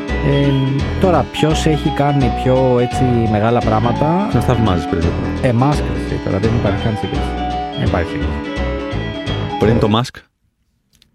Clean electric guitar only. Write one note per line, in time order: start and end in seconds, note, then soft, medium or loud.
0.09 0.31 B4 medium
0.32 0.43 E4 loud
0.45 0.66 E4 loud
1.36 1.49 G#5 loud
1.50 1.72 F#5 loud
1.73 1.85 E5 medium
1.84 2.07 G#5 loud
2.09 2.19 F#5 medium
2.20 2.43 F#5 loud
2.43 2.55 G#5 loud
2.56 2.78 F#5 medium
2.79 2.91 F#5 medium
2.92 3.60 F#5 loud
3.83 3.93 C#5 medium
3.83 3.94 A5 loud
3.94 4.17 C#5 medium
3.94 4.18 A5 loud
4.19 4.31 C#5 medium
4.19 4.31 A5 medium
4.30 4.52 A4 medium
4.30 4.51 F#5 medium
4.53 4.64 A4 medium
4.53 4.64 F#5 medium
4.65 4.88 A4 medium
4.65 4.89 F#5 medium
4.89 5.92 D5 loud
6.66 6.78 B4 loud
6.66 6.79 G5 loud
6.79 7.01 B4 medium
6.79 7.02 G5 medium
7.02 7.14 B4 medium
7.02 7.15 G5 medium
7.15 7.36 D5 medium
7.15 7.37 F#5 medium
7.37 7.48 D5 medium
7.37 7.49 F#5 loud
7.49 7.71 D5 medium
7.49 7.72 F#5 loud
7.72 7.85 E5 loud
7.84 8.06 D4 medium
7.84 8.06 B4 medium
8.08 8.19 D4 medium
8.08 8.20 B4 medium
8.20 8.44 D4 medium
8.20 8.45 B4 medium
8.44 8.55 E4 medium
8.44 8.56 C#5 medium
8.56 8.77 E4 medium
8.56 8.78 C#5 medium
8.78 8.91 E4 medium
8.78 8.90 C#5 medium
8.90 9.13 G#4 medium
8.90 9.13 E5 medium
9.14 9.24 G#4 medium
9.14 9.26 E5 medium
9.26 9.48 G#4 medium
9.26 9.49 E5 loud
9.50 9.84 G#5 loud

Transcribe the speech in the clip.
Ε, τώρα, ποιος έχει κάνει πιο έτσι μεγάλα πράγματα, Ποιον θαυμάζεις περισσότερο; εμά κρεσί τώρα. Δεν υπάρχει καν σύγκριση. Δεν υπάρχει σύγκριση. Πριν το Musk,